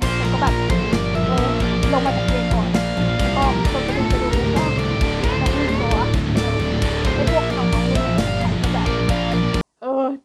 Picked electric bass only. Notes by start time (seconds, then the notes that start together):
0.02 A#1
0.47 A#1
0.70 A#1
0.92 G1
1.38 A#1
1.60 A#1
1.83 A#1
2.28 A#1
2.51 A#1
2.73 A#1
2.97 A#1
3.19 C2
3.65 D1
4.11 D1
4.33 D1
4.55 C2
5.01 D1
5.24 D1
5.46 D1
5.91 D1
6.14 D1
6.36 D1
6.58 D1
6.82 D1
7.27 A#1
7.73 A#1
7.95 A#1
8.18 G1
8.64 A#1
8.86 A#1
9.09 A#1
9.54 A#1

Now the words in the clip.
แล้วก็แบบเออลงมาจากเตียงก่อนแล้วก็เปิดประตูไปดูว่ากูต้องวิ่งปะวะเออไอพวกน้องๆลูกเมดคนไทยก็แบบเออ